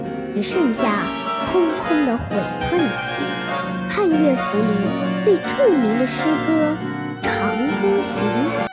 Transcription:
Already playing: A#3 C4 F4 A#4
0.03 D#2 D#3 A#3 C4 G4
0.49 D#3 G3 A#3 C4 D#4 G4 A#4
0.77 D2 A#3 C#4 E4 G4 A#4 C5 C#5 D5 E5
0.81 D#4 G4
0.93 C2 C3 E3 A#3 C#4 G4 A#4 E5
0.97 C#4
1.26 C#4 G4 A#4 E5
1.38 C3 E3 A#3 C#4 A#4 C5 C#5 E5
1.68 A#3 E4 G4 C5
1.83 F2 F3 B3 D#4 G#4 B4 D#5 F5
2.30 F3 B3 D#4 F4 G#4 D#5
2.59 B1 D#4 G#4 B4 G5
2.74 A#1 A#2 G#3 D4 F#4
2.78 F4 A#4 D5 G#5
2.97 G5
3.07 F4 A#4 D5 G#5
3.18 A#2 F#3 G#3 D4 F4 F#4
3.48 D4 F#4 G#4 A#4 C#5 D#5 F5
3.63 D#2 D#3 F#3 C#4 F4
4.10 D#3 F#3 C#4 F4
4.14 A#4
4.37 F4 F#4 C#5 D#5 F5, muted upright bass stroke
4.41 A#3 F#4
4.53 A#1 D#3 F#3 C#4 F4
4.82 F#3 A#3 C#4 F4
4.86 C#4 F#4 A#4 D#5
4.99 D#3 F#3 A#3 C#4 F4 F#4 C#5
5.29 C3 F#3 A#3 C4 F4 F#4 C5
5.43 D2 D3 A#3 C4 F#4 A#4 C5 D5 F#5
5.72 F#3 A#3 C4 F4
5.89 D3 A#3 C4 F#4
6.18 A#4 C5 D5 F5
6.33 A#1 D3 F#3 A#3 C4 F4 F#4
6.79 D3 A#3 C4 F#4
7.23 G2 G3 A#3 D4 F4 A4 A#4 F5 G5
7.27 A4
7.52 muted upright bass stroke
7.67 F2 D3 F3 G3 A#3 D4 F4 A4 A#4
7.71 A4
7.97 G3 A#3 D4 F4 A#4
8.12 A#1 F3 G3 A#3 D4 F4 A4 D5
8.42 F3 A#3 D4 F4 A4 D5
8.57 D2 G3 A#3 F4 G4 A4 F5 G5

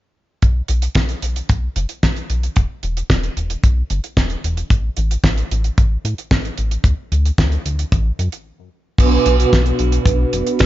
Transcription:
0.42 B1, kick, closed hi-hat
0.68 B1, closed hi-hat
0.82 closed hi-hat
0.95 B1, kick, snare, closed hi-hat
1.09 closed hi-hat
1.22 B1, closed hi-hat
1.36 closed hi-hat
1.49 B1, kick, closed hi-hat
1.76 F#1, closed hi-hat
1.89 closed hi-hat
2.03 B1, kick, snare, closed hi-hat
2.17 closed hi-hat
2.30 B1, closed hi-hat
2.43 closed hi-hat
2.56 E1, kick, closed hi-hat
2.83 E1, closed hi-hat
2.97 closed hi-hat
3.10 E1, kick, snare, closed hi-hat
3.24 closed hi-hat
3.37 E1, closed hi-hat
3.50 closed hi-hat
3.64 B1, kick, closed hi-hat
3.90 G1, closed hi-hat
4.04 closed hi-hat
4.17 E1, kick, snare, closed hi-hat
4.30 closed hi-hat
4.44 E1, closed hi-hat
4.57 closed hi-hat
4.70 A1, kick, closed hi-hat
4.97 A1, closed hi-hat
5.11 closed hi-hat
5.24 A1, kick, snare, closed hi-hat
5.38 closed hi-hat
5.51 A1, closed hi-hat
5.64 closed hi-hat
5.78 A1, kick, closed hi-hat
6.05 A2, closed hi-hat
6.18 closed hi-hat
6.31 A1, kick, snare, closed hi-hat
6.45 closed hi-hat
6.58 A1, closed hi-hat
6.71 closed hi-hat
6.84 D2, kick, closed hi-hat
7.12 D2, closed hi-hat
7.26 closed hi-hat
7.38 D2, kick, snare, closed hi-hat
7.52 closed hi-hat
7.65 D2, closed hi-hat
7.79 closed hi-hat
7.92 A1, kick, closed hi-hat
8.19 F#2, closed hi-hat
8.32 closed hi-hat
8.98 B1 B2 B3 D4 F#4 B4, kick, closed hi-hat, crash
9.26 B1, closed hi-hat
9.39 B2 B3 D4 F#4 B4, closed hi-hat
9.53 B1, kick, snare, closed hi-hat
9.66 closed hi-hat
9.79 B1, closed hi-hat
9.92 closed hi-hat
10.06 B1, kick, closed hi-hat
10.33 F#1, closed hi-hat
10.47 closed hi-hat
10.59 B1, kick, snare, closed hi-hat

